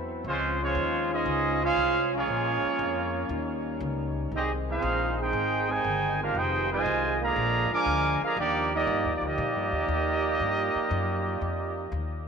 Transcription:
Already playing: upright bass E2, trombone section F#3 C4 E4 B4
0.24 upright bass C#2, trombone section F3 G#3 C4 C#4 F4, trumpet section G#3 C#4 F4 C5
0.61 trombone section F3 G#3 C#4, trumpet section G#3 F4 C5 C#5
0.75 upright bass D#2
1.12 trombone section G#3 C#4 D#4, trumpet section C#4 G#4 C5 D#5
1.26 upright bass C#2
1.63 trombone section G#3 C#4 F4, trumpet section C#4 G#4 C5 F5
1.76 upright bass C2
2.15 trombone section F3 G#3 C#4, trumpet section A#3 F4 G#4 C#5
2.28 upright bass A#1, trombone section G#3 A#3
2.63 muted upright bass stroke
2.79 upright bass F2
3.29 upright bass D#2, trombone section G3 D#4
3.80 upright bass C#2
4.32 upright bass C2, trombone section D#3 G3 G#3 C4 D#4 G#4
4.36 trumpet section C4 G4 G#4 D#5
4.69 trombone section G#3 C4 F4, trumpet section D#4 G#4 C5 F5
4.82 upright bass A#1
5.20 trombone section C4 D#4 G#4, trumpet section D#4 G#4 C5 G5
5.33 upright bass G#1
5.71 trombone section C3 D#3 G#3, trumpet section D#4 C5 G5 G#5
5.84 upright bass G1
6.22 trumpet section D4 G4 A#4 F5, trombone section F4
6.35 upright bass F1, trombone section G#3 F4 G4, trumpet section D#4 G#4 C5 G5
6.72 trombone section C3 D#3 G#3, trumpet section F4 C5 D#5 G#5
6.86 upright bass C2
7.22 trombone section D3 F3 A#3, trumpet section G#4 D5 F5 A#5
7.36 upright bass A#1, trombone section F3 A#3 F4
7.71 trombone section F3 G#3 D4, trumpet section A#4 F5 G#5 D6, muted upright bass stroke
7.86 upright bass D2
8.21 trombone section D3 F3 A#3, trumpet section G#4 D5 F5 A#5, muted upright bass stroke
8.37 upright bass D#2, trombone section G3 A#3 D4 D#4 G4, trumpet section A#3 D#4 G4 D5
8.74 trombone section G3 A#3 D#4, trumpet section A#3 G4 D5 D#5
8.87 upright bass G2
9.04 upright bass D#2
9.16 trumpet section D5
9.21 upright bass D2, trombone section A#3 D#4 G4
9.25 trumpet section A#3 G4 D5 D#5
9.38 upright bass A#2
9.55 upright bass G2
9.72 upright bass D#2
9.88 upright bass D#2
10.40 upright bass G2, trombone section F4
10.75 muted upright bass stroke
10.91 upright bass F#2
11.41 upright bass F2
11.92 upright bass D#2

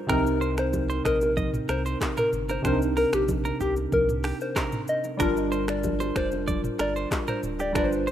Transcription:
0.07 sub bass C2, synth keys C3 C4 D#4, clean electric guitar A#4, finger snap, kick, cross-stick, low conga, shaker
0.12 synth keys A#4
0.27 shaker
0.41 clean electric guitar C5, shaker
0.58 soft synth lead C5, finger snap, cross-stick, shaker
0.73 kick, high bongo, low conga, shaker
0.90 clean electric guitar C5, high bongo, shaker
1.05 sub bass A#1, soft synth lead A#4, clean electric guitar D#5, finger snap, kick, cross-stick, shaker
1.21 high bongo, low bongo, shaker
1.37 clean electric guitar D#5, kick, low conga, shaker
1.54 mid tom, shaker
1.69 sub bass C2, clean electric guitar A#4, soft synth lead C5, finger snap, cross-stick, low bongo, shaker
1.86 clean electric guitar C5, shaker
2.01 finger snap, kick, cross-stick, clap, high bongo, shaker
2.17 clean electric guitar A#4, soft synth lead A#4, mid tom, shaker
2.33 sub bass G1, mid tom, shaker
2.49 clean electric guitar A#4, soft synth lead C5, low bongo, shaker
2.62 sub bass C2, synth keys C3 C4 D4, clean electric guitar C5, finger snap, kick, cross-stick, low conga, shaker
2.66 synth keys A#4, soft synth lead C5
2.72 synth keys D#4
2.82 shaker
2.97 clean electric guitar A#4, soft synth lead A#4, open hi-hat, low bongo, shaker
3.13 sub bass A#1, soft synth lead G4, finger snap, cross-stick, shaker
3.28 kick, high bongo, low conga, shaker
3.45 clean electric guitar A#4, high bongo, shaker
3.61 sub bass C2, clean electric guitar G4, soft synth lead G4, kick, shaker
3.76 low bongo, shaker
3.92 sub bass C2, soft synth lead A#4, kick, low conga, shaker
4.09 mid tom, shaker
4.24 clean electric guitar G4, finger snap, cross-stick, open hi-hat, low bongo, shaker
4.41 soft synth lead C5, shaker
4.56 clean electric guitar A#4, finger snap, kick, cross-stick, clap, high bongo, shaker
4.72 mid tom, shaker
4.88 soft synth lead D#5, shaker
5.04 low bongo, shaker
5.17 sub bass G1, synth keys G3 D4 F4, clean electric guitar A#4, finger snap, kick, cross-stick, low conga, shaker
5.22 synth keys A#4
5.37 shaker
5.52 clean electric guitar C5, shaker
5.68 soft synth lead D5, finger snap, cross-stick, shaker
5.83 kick, high bongo, low conga, shaker
6.00 clean electric guitar C5, high bongo, shaker
6.16 sub bass F1, soft synth lead C5, clean electric guitar D5, finger snap, kick, cross-stick, shaker
6.32 high bongo, low bongo, shaker
6.48 clean electric guitar D5, kick, low conga, shaker
6.64 mid tom, shaker
6.79 sub bass G1, clean electric guitar A#4, soft synth lead D5, finger snap, cross-stick, low bongo, shaker
6.96 clean electric guitar C5, shaker
7.11 finger snap, kick, cross-stick, clap, high bongo, shaker
7.28 clean electric guitar A#4, soft synth lead C5, mid tom, shaker
7.43 sub bass D1, mid tom, shaker
7.59 clean electric guitar G4, soft synth lead D5, low bongo, shaker
7.73 sub bass G1, synth keys G3 D4 F4, clean electric guitar A#4, soft synth lead D5, finger snap, kick, cross-stick, low conga, shaker
7.78 synth keys B4
7.84 synth keys C5
7.92 shaker
8.07 clean electric guitar C5, soft synth lead C5, shaker

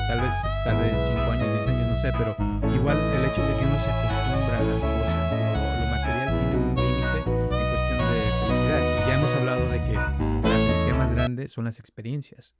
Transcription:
Already playing: fingered electric bass G#1, harmonica F#5
0.18 fingered electric bass F#1, clean electric guitar B3 E4 G#4, harmonica G#5
0.43 fingered electric bass G1, harmonica E5
0.67 fingered electric bass G#1, baritone saxophone E2, upright piano G#2 B3 E4 G#4 B4
0.91 fingered electric bass B1, upright piano B3 E4 G#4 B4
1.16 fingered electric bass B1, clean electric guitar B3 E4 G#4
1.40 fingered electric bass G#2, upright piano B3 E4 G#4 C#5, harmonica D#5
1.65 fingered electric bass B1, harmonica E5
1.90 fingered electric bass B1
2.14 clean electric guitar B3 E4 G#4
2.38 fingered electric bass G#1, baritone saxophone G#2
2.51 fingered electric bass G#1
2.62 fingered electric bass A1, upright piano A2 C#4 E4 A4 C#5, baritone saxophone A2, violin section E4 C#5 G#5
2.86 fingered electric bass A1, upright piano C#4 E4 A4 B4, harmonica D#5
3.12 clean electric guitar C#4 E4 A4
3.36 fingered electric bass G#1, upright piano C#4 E4 A4 C#5
3.60 fingered electric bass A1, harmonica E5
3.85 fingered electric bass A1
4.09 fingered electric bass G#1, clean electric guitar C#4 E4 A4, harmonica F#5
4.34 fingered electric bass G#1, harmonica D#5
4.57 fingered electric bass A1, baritone saxophone A2, upright piano A2 C#4 E4 A4 C#5
4.81 fingered electric bass C#2, upright piano C#4 E4 A4 C#5, harmonica E5
5.07 fingered electric bass E2, clean electric guitar C#4 E4 A4
5.30 fingered electric bass A2, upright piano C#4 E4 A4 D#5
5.55 fingered electric bass C#2, harmonica F#5
5.80 fingered electric bass C#2
6.04 clean electric guitar C#4 E4 A4, harmonica G#5
6.28 fingered electric bass A1, baritone saxophone E2, harmonica E5
6.41 fingered electric bass A#1
6.52 fingered electric bass B1, upright piano B2 B3 D#4 F#4 B4, baritone saxophone B2
6.77 fingered electric bass B1, upright piano B3 D#4 F#4 B4, harmonica C#5
7.02 clean electric guitar D#4 F#4 B4
7.25 fingered electric bass A1, upright piano B3 D#4 F#4 B4
7.50 fingered electric bass B1, violin section D#4 B4 F#5, harmonica D#5
7.75 fingered electric bass B1
7.99 fingered electric bass A1, clean electric guitar D#4 F#4 B4, harmonica C#5
8.24 fingered electric bass A#1
8.48 fingered electric bass B1, upright piano B2 B3 D#4 F#4 B4, baritone saxophone B2, harmonica D#5
8.72 fingered electric bass D#2, upright piano B3 D#4 F#4 B4
8.97 fingered electric bass F#1, clean electric guitar D#4 F#4 B4
9.21 fingered electric bass B2, upright piano B3 D#4 F#4 C#5
9.58 fingered electric bass D#2
9.70 fingered electric bass D#2
9.83 fingered electric bass B1
9.95 clean electric guitar D#4 F#4 B4
10.07 fingered electric bass C#2
10.19 fingered electric bass G#1, baritone saxophone D#2
10.43 fingered electric bass A1, upright piano A2 C#4 E4 A4 C#5 E5, baritone saxophone A2, harmonica C#5
10.67 fingered electric bass E2, upright piano C#4 E4 A4 C#5 D#5
10.92 fingered electric bass C#2, clean electric guitar C#4 E4 A4
11.18 harmonica E5

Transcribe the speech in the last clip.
Tal vez tarde 5 años, 10 años, no sé, pero igual el hecho es de que uno se acostumbra a las cosas. Lo, material tiene un límite en cuestión de felicidad. Y ya hemos hablado de que la felicidad más grande son las experiencias.